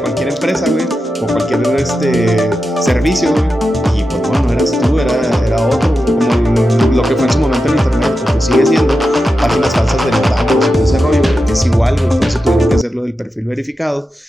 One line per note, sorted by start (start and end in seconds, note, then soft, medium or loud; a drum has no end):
0.00 0.63 A#3 medium
0.00 4.80 C4 medium
0.00 0.87 G4 medium
0.00 1.70 G4 medium
0.00 0.88 A#4 medium
0.00 1.70 C5 medium
0.00 8.73 D5 medium
0.00 0.88 E5 medium
0.00 1.70 E6 medium
0.06 0.08 D4 medium
0.06 closed hi-hat soft
0.06 shekere soft
0.17 0.22 D5 medium
0.17 open hi-hat loud
0.17 high conga medium
0.30 shekere medium
0.41 0.47 D4 medium
0.41 closed hi-hat medium
0.41 shekere medium
0.55 cross-stick medium
0.55 closed hi-hat soft
0.55 high conga medium
0.55 shekere soft
0.66 0.88 A#3 medium
0.66 0.88 D4 medium
0.66 0.88 E4 medium
0.66 0.88 G4 loud
0.66 open hi-hat medium
0.79 0.86 C4 medium
0.79 closed hi-hat soft
0.79 shekere medium
0.90 4.80 F3 medium
0.90 2.88 F3 medium
0.90 2.11 C4 medium
0.90 0.94 D4 loud
0.90 2.11 D4 medium
0.90 2.11 G4 medium
0.90 6.52 A4 medium
0.90 2.11 A4 medium
0.90 2.86 F5 medium
0.90 closed hi-hat medium
0.90 shekere medium
1.05 shekere soft
1.15 open hi-hat loud
1.28 1.33 D4 loud
1.28 3.67 A4 medium
1.28 high conga medium
1.28 shekere medium
1.40 1.43 D5 medium
1.40 closed hi-hat medium
1.40 shekere medium
1.49 3.67 D5 medium
1.53 1.56 D4 medium
1.53 cross-stick medium
1.53 closed hi-hat soft
1.53 shekere soft
1.64 1.69 D5 medium
1.64 open hi-hat medium
1.78 3.66 G5 medium
1.78 closed hi-hat soft
1.78 low conga medium
1.78 shekere medium
1.89 1.94 D4 medium
1.89 closed hi-hat medium
1.89 shekere medium
2.02 closed hi-hat soft
2.02 shekere soft
2.13 2.85 C4 medium
2.13 2.85 D4 medium
2.13 2.85 G4 medium
2.13 2.85 A4 medium
2.13 open hi-hat loud
2.13 high conga medium
2.27 2.30 F4 medium
2.27 shekere medium
2.38 2.43 D5 loud
2.38 closed hi-hat medium
2.38 shekere medium
2.52 cross-stick medium
2.52 closed hi-hat soft
2.52 high conga medium
2.52 shekere soft
2.63 open hi-hat medium
2.76 2.79 D5 medium
2.76 closed hi-hat soft
2.76 shekere medium
2.87 4.57 C4 medium
2.87 2.90 D4 loud
2.87 5.54 D4 medium
2.87 4.57 E4 medium
2.87 4.57 F4 medium
2.87 4.57 A4 medium
2.87 4.82 E5 medium
2.87 kick loud
2.87 clap soft
2.87 closed hi-hat medium
2.87 shekere medium
3.01 shekere soft
3.11 9.57 G4 medium
3.11 open hi-hat loud
3.25 3.30 D4 loud
3.25 high conga medium
3.25 shekere medium
3.37 3.40 D5 medium
3.37 kick loud
3.37 clap soft
3.37 closed hi-hat medium
3.37 shekere medium
3.50 3.53 D4 medium
3.50 4.84 E5 medium
3.50 closed hi-hat soft
3.50 shekere soft
3.61 3.69 A3 medium
3.61 open hi-hat medium
3.75 9.57 C5 medium
3.75 closed hi-hat soft
3.75 low conga medium
3.75 shekere medium
3.86 3.91 D4 medium
3.86 kick loud
3.86 clap medium
3.86 closed hi-hat medium
3.86 shekere medium
3.99 closed hi-hat soft
3.99 shekere soft
4.10 open hi-hat loud
4.10 high conga medium
4.24 4.30 C4 medium
4.24 shekere medium
4.35 4.38 D4 loud
4.35 kick loud
4.35 clap medium
4.35 closed hi-hat medium
4.35 shekere medium
4.48 closed hi-hat soft
4.48 high conga medium
4.48 shekere soft
4.60 4.82 C4 loud
4.60 4.82 E4 medium
4.60 4.82 F4 medium
4.60 4.82 A4 loud
4.60 open hi-hat medium
4.73 4.77 D4 loud
4.73 closed hi-hat soft
4.73 shekere medium
4.84 6.04 A#3 medium
4.84 6.55 A#3 medium
4.84 6.04 D4 medium
4.84 6.05 F4 medium
4.84 8.74 G4 medium
4.84 6.05 A4 medium
4.84 4.87 D5 medium
4.84 6.54 F5 medium
4.84 kick loud
4.84 clap medium
4.84 closed hi-hat medium
4.84 shekere medium
4.98 5.00 D4 medium
4.98 shekere soft
5.09 5.16 A3 medium
5.09 open hi-hat loud
5.22 high conga medium
5.22 shekere medium
5.33 5.38 D4 medium
5.33 kick loud
5.33 clap medium
5.33 closed hi-hat medium
5.33 shekere medium
5.47 closed hi-hat soft
5.47 shekere soft
5.58 open hi-hat medium
5.62 6.56 F5 medium
5.71 5.78 C4 medium
5.71 closed hi-hat soft
5.71 low conga medium
5.71 shekere medium
5.82 5.86 D4 loud
5.82 kick loud
5.82 clap medium
5.82 closed hi-hat medium
5.82 shekere medium
5.96 closed hi-hat soft
5.96 shekere soft
6.07 6.55 A#3 medium
6.07 6.55 D4 medium
6.07 6.55 F4 medium
6.07 6.55 A4 medium
6.07 open hi-hat loud
6.07 high conga medium
6.21 6.25 D4 loud
6.21 shekere medium
6.32 6.35 D5 medium
6.32 kick loud
6.32 clap medium
6.32 closed hi-hat medium
6.32 shekere medium
6.44 6.48 D4 medium
6.44 closed hi-hat soft
6.44 high conga medium
6.44 shekere soft
6.56 6.64 A3 medium
6.56 10.70 C4 medium
6.56 8.75 A#4 medium
6.56 8.75 E5 medium
6.56 open hi-hat medium
6.70 closed hi-hat soft
6.70 shekere medium
6.81 8.50 A#3 medium
6.81 6.86 D4 medium
6.81 8.50 D4 medium
6.81 8.50 E4 medium
6.81 8.50 G4 medium
6.81 kick loud
6.81 clap medium
6.81 closed hi-hat medium
6.81 shekere medium
6.94 shekere soft
7.05 clap medium
7.05 open hi-hat loud
7.19 7.25 C4 medium
7.19 high conga medium
7.19 shekere medium
7.27 7.33 D4 loud
7.27 9.57 E6 medium
7.27 kick loud
7.27 clap medium
7.27 closed hi-hat medium
7.27 shekere medium
7.43 closed hi-hat soft
7.43 shekere soft
7.54 clap medium
7.54 open hi-hat medium
7.68 7.72 D4 loud
7.68 closed hi-hat medium
7.68 low conga medium
7.68 shekere medium
7.79 7.82 D5 medium
7.79 kick loud
7.79 clap medium
7.79 closed hi-hat medium
7.79 shekere medium
7.92 7.95 D4 medium
7.92 closed hi-hat medium
7.92 shekere soft
8.03 8.11 A3 medium
8.03 clap medium
8.03 open hi-hat loud
8.03 high conga medium
8.17 shekere medium
8.28 8.33 D4 medium
8.28 kick loud
8.28 clap medium
8.28 closed hi-hat medium
8.28 shekere medium
8.42 closed hi-hat soft
8.42 high conga medium
8.42 shekere soft
8.53 8.75 A#3 loud
8.53 8.75 D4 medium
8.53 8.75 E4 medium
8.53 8.75 G4 loud
8.53 clap medium
8.53 open hi-hat medium
8.66 8.73 C4 medium
8.66 closed hi-hat soft
8.66 shekere medium
8.77 10.74 F3 medium
8.77 9.98 C4 medium
8.77 8.80 D4 loud
8.77 9.98 D4 medium
8.77 10.72 F4 medium
8.77 9.98 G4 medium
8.77 10.72 A4 medium
8.77 9.98 A4 loud
8.77 10.72 D5 medium
8.77 10.72 F5 medium
8.77 kick loud
8.77 clap medium
8.77 closed hi-hat medium
8.77 shekere medium
8.91 clap medium
8.91 closed hi-hat soft
8.91 shekere soft
9.02 clap medium
9.02 open hi-hat loud
9.12 9.20 D4 loud
9.12 10.74 A4 medium
9.12 clap medium
9.12 closed hi-hat soft
9.12 high conga medium
9.12 shekere medium
9.27 9.30 D5 medium
9.27 kick loud
9.27 clap medium
9.27 closed hi-hat medium
9.27 shekere medium
9.36 10.74 D5 medium
9.36 shekere soft
9.40 9.43 D4 medium
9.40 clap medium
9.40 closed hi-hat soft
9.51 9.59 A3 medium
9.51 clap loud
9.51 open hi-hat medium
9.51 high conga medium
9.65 10.74 G5 medium
9.65 clap medium
9.65 closed hi-hat medium
9.65 low conga medium
9.65 shekere medium
9.75 9.81 D4 medium
9.75 kick loud
9.75 clap loud
9.75 closed hi-hat medium
9.75 shekere medium
9.89 clap medium
9.89 closed hi-hat medium
9.89 shekere soft
10.00 clap loud
10.00 open hi-hat loud
10.00 high conga medium
10.14 10.20 C4 medium
10.14 clap loud
10.14 closed hi-hat soft
10.14 shekere medium
10.25 10.28 D4 loud
10.25 kick loud
10.25 clap loud
10.25 closed hi-hat medium
10.25 shekere medium
10.38 clap medium
10.38 closed hi-hat soft
10.38 high conga medium
10.38 shekere soft
10.50 10.72 C4 medium
10.50 10.72 D4 medium
10.50 10.72 G4 medium
10.50 10.72 A4 loud
10.50 clap loud
10.50 open hi-hat medium
10.63 10.67 D4 loud
10.63 clap loud
10.63 closed hi-hat soft
10.63 shekere medium
10.74 11.05 D2 loud
10.74 12.44 C4 medium
10.74 10.77 D4 loud
10.74 12.44 E4 medium
10.74 12.44 F4 medium
10.74 12.44 A4 medium
10.74 12.69 C5 medium
10.74 12.69 E5 medium
10.74 12.69 D6 medium
10.74 kick loud
10.74 closed hi-hat medium
10.74 crash loud
10.74 sub drop medium
10.74 shekere medium
10.88 shekere soft
10.99 open hi-hat loud
11.12 11.20 F2 loud
11.12 11.16 D4 loud
11.12 high conga medium
11.12 shekere medium
11.23 11.54 C2 medium
11.23 11.26 D5 medium
11.23 kick loud
11.23 snare loud
11.23 closed hi-hat medium
11.23 shekere medium
11.37 11.39 D4 medium
11.37 cross-stick medium
11.37 closed hi-hat soft
11.37 shekere soft
11.48 11.56 A3 medium
11.48 open hi-hat medium
11.61 12.16 F2 medium
11.61 closed hi-hat medium
11.61 low conga loud
11.61 shekere medium
11.72 11.78 D4 medium
11.72 kick loud
11.72 closed hi-hat medium
11.72 shekere medium
11.86 closed hi-hat medium
11.86 shekere soft
11.97 snare soft
11.97 open hi-hat loud
11.97 high conga medium
12.11 12.17 C4 medium
12.11 shekere medium
12.21 12.31 D2 loud
12.21 12.25 D4 loud
12.21 kick loud
12.21 snare loud
12.21 closed hi-hat medium
12.21 shekere medium
12.35 cross-stick medium
12.35 closed hi-hat soft
12.35 high conga medium
12.35 shekere soft
12.46 12.63 D2 medium
12.46 12.68 C4 loud
12.46 12.68 E4 medium
12.46 12.68 F4 medium
12.46 12.68 A4 loud
12.46 open hi-hat medium
12.60 12.64 D4 loud
12.60 closed hi-hat soft
12.60 shekere medium
12.71 12.81 G1 loud
12.71 12.81 A#3 medium
12.71 12.81 D4 medium
12.71 12.81 F4 medium
12.71 12.81 A4 medium
12.71 12.81 A4 loud
12.71 12.74 D5 medium
12.71 12.81 G5 medium
12.71 kick loud
12.71 closed hi-hat medium
12.71 shekere medium